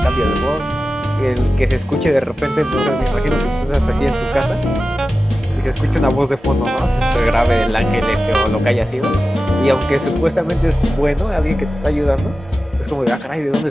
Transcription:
0.02 D#2 G4, kick, snare, crash
0.23 D#3 G3 A#3 D4 F4, kick
0.35 D2, hi-hat pedal, ride
0.57 D4, ride
0.69 A#1, ride
1.03 G#1, hi-hat pedal, ride
1.36 F#1 F#3 A3 C#4 E4 G#4, ride
1.70 F#2, hi-hat pedal, ride
1.92 F3 A3 C4 D#4 A4, ride
2.04 F2, ride
2.37 D2, hi-hat pedal, ride
2.43 A4
2.59 G4, ride
2.72 E2 E3 G#3 B3 D#4 F#4, ride
2.77 G#4
2.88 E4
3.00 B3
3.06 F#2, hi-hat pedal, ride
3.12 G#3
3.27 E3 G#3 A#3 B3 D#4 F#4, ride
3.40 E2, ride
3.45 B3
3.65 D#3
3.74 D2, hi-hat pedal, ride
3.80 F#3
3.95 kick
4.00 B3
4.08 C#2, ride
4.13 A#3
4.32 C#4
4.41 B1, hi-hat pedal, ride
4.46 D#4
4.63 D#3 G#3 B3 C#4 E4 F4, ride
4.75 A#1, ride
4.79 F4
4.98 C#4
5.09 G#1, hi-hat pedal, ride
5.30 snare, ride
5.43 F#1, ride
5.76 G#1, hi-hat pedal, ride
5.97 D#3 G#3 A#3 C#4 F#4, ride
6.10 A#1, ride
6.31 muted upright bass stroke
6.44 C#2 D#3 G#3 A#3 C#4 F#4, hi-hat pedal, ride
6.65 C4, muted upright bass stroke, ride
6.78 B1 B3, ride
7.01 C4
7.11 D2, hi-hat pedal, ride
7.15 D4
7.22 B1
7.32 G1 D#4, kick, ride
7.45 F2, ride
7.49 F4
7.56 snare
7.66 G#3, muted upright bass stroke, snare
7.78 G#2 F3 G3 B3 D4 F4, hi-hat pedal, ride
7.83 B3
8.00 D4, muted upright bass stroke
8.12 G2, snare, ride
8.16 D#4
8.33 G4, kick
8.45 G#2 D#3 G3 A#3 C4 D4, hi-hat pedal, ride
8.67 ride
8.80 A#2
8.91 snare
9.01 D#3 G3 A#3 C4 D4 G4, snare
9.14 G2 D#4, hi-hat pedal, ride
9.35 D4, snare
9.47 F2 F3 G#3 A#3 C4 D4, ride
9.81 D#2, hi-hat pedal, ride
9.93 snare
10.02 F3 G#3 A#3 C4 F4, snare
10.15 D2, ride
10.49 C2, hi-hat pedal, ride
10.71 ride
10.83 snare
11.17 kick, hi-hat pedal
11.38 kick
11.51 high tom
11.85 kick, hi-hat pedal
12.06 kick
12.18 floor tom
12.52 kick, hi-hat pedal
12.73 kick
12.87 snare
13.07 snare
13.20 hi-hat pedal
13.54 snare

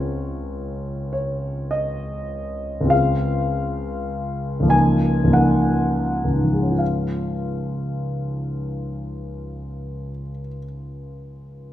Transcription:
Already playing: C#2 G#3 C4 F4 G#4 C#5
1.13 C#5
1.71 D#5
2.81 C#2 G#3
2.85 C4 F4
2.90 G#4 F5
4.60 C#2 F3
4.65 A#3 D#4 A#4
4.70 G#5
5.24 C#2 F3
5.28 A#3 D#4
5.33 A#4 F#5
6.25 C#2
6.34 G#2
6.43 F3
6.52 G#3
6.62 C#4
6.71 F4
6.79 F5

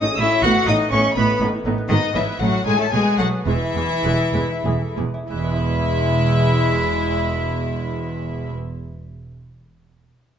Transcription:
Already playing: A2 F#4 D#6
0.07 G#4
0.19 A1 A2 C#4 E4 F#4 E5 E6
0.32 C#4
0.43 A1 A2 B3 F#4 F#5 F#6
0.56 B3
0.67 A1 A2 B3 C#4 D#4 D#5 D#6
0.80 B3
0.91 A1 A2 A3 B3 C#4 C#5 C#6
1.04 D#4
1.16 A1 A2 B3 B4 B5
1.29 B3
1.41 A1 A2 B3 D#4
1.53 E4
1.65 A1 A2 B3 D#4
1.78 B3
1.89 G#1 G#2 D#3 B3 D#4 D#5
2.02 B3
2.14 G#1 G#2 E3 B3 C#4 E4 E5
2.26 B3
2.38 A1 A2 F#3 A3 F#4 F#5
2.52 C#4
2.65 A1 A2 G#3 A3 D#4 G#4 G#5
2.79 A3 C#4 A4 A5
2.91 B1 B2 G#3 A3 G#4 G#5
3.05 B3
3.18 B1 B2 F#3 A3 C#4 F#4 F#5
3.32 B3
3.45 E1 E2 E3 G#3 E4 E5
3.61 E4
3.75 E1 E2 G#3 F#4
3.89 E4
4.04 E1 E2 G#3 B3
4.19 G#4
4.34 E1 E2 G#3 B4
4.50 E4
4.65 E1 E2 G#3 G#4
4.81 A4
4.96 E1 E2 G#3 G#4
5.14 E4
5.29 E1 E2 E3 G#3 E4 E5
5.37 G#3
5.44 B3
5.51 E4
5.58 B4

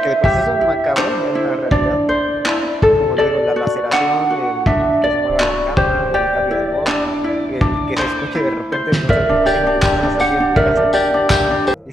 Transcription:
Already playing: D4 E4 G4 C5 E5
0.24 G4 E5, kick
0.61 E4
0.97 D4 C5, clap
1.35 E4
1.71 D4 D5, kick
2.09 C5
2.45 E4, clap
2.82 A4, kick
3.18 A4 D5
3.56 F#4
3.93 D4 F#5, clap
4.30 F#4
4.66 D4 E5, kick
5.04 D5
5.40 F#4, clap
5.77 G4 C5, kick
6.14 G4 D5
6.51 E4
6.87 D4, clap
7.24 E4
7.61 D4, kick
7.98 C5, clap
8.35 E4
8.72 C5
8.92 snare
9.09 A#4 D5 E5, kick
9.29 D4
9.46 G4 D5, tambourine
9.67 D4
9.82 G4, kick, clap, tambourine
10.03 D4
10.20 G4 F#5, tambourine
10.40 D4
10.56 A#4 D5 E5, kick
10.77 D4
10.93 G4 D5, tambourine
11.14 D4
11.30 G4, kick, clap, tambourine
11.51 D4
11.67 G4 C5, tambourine

